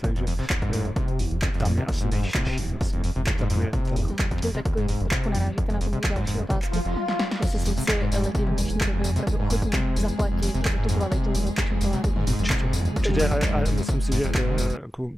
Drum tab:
CC |----------------|----------------|----------------|----------------|
HH |xxoxxxoxxxoxxxox|xxoxxxoxxxoxxxox|xxoxxxoxxxoxxxox|xxoxxxo-xxox----|
TB |----------------|----------------|----------------|----------------|
CP |----x-------x---|----x-------x---|----x-------x---|----x----x------|
SD |----------------|----------------|----------------|-------------ooo|
T1 |----------------|----------------|----------------|------------o---|
T2 |----------------|----------------|----------------|----------------|
BD |o---oo--o---o---|o---oo--o---o---|o---oo--o---o---|o---oo--o-------|

CC |x---------------|----------------|----------------|----------------|
HH |x-oxx-oxx-oxx-ox|x-oxx-oxx-oxx-ox|x-oxx-oxx-oxx-ox|x-oxx-oxx-oxx-ox|
TB |x-xxx-xxx-xxx-xx|x-xxx-xxx-xxx-xx|x-xxx-xxx-xxx-xx|x-xxx-xxx-xxx-xx|
CP |----x-------x---|----x-------x---|----x-------x---|----x-------x---|
SD |----------------|----------------|----------------|----------------|
T1 |----------------|----------------|----------------|----------------|
T2 |---------o------|----------------|---------o------|----------------|
BD |o---o---o---o---|o--oo---o---o---|o---o---o---o---|o--oo---o---o---|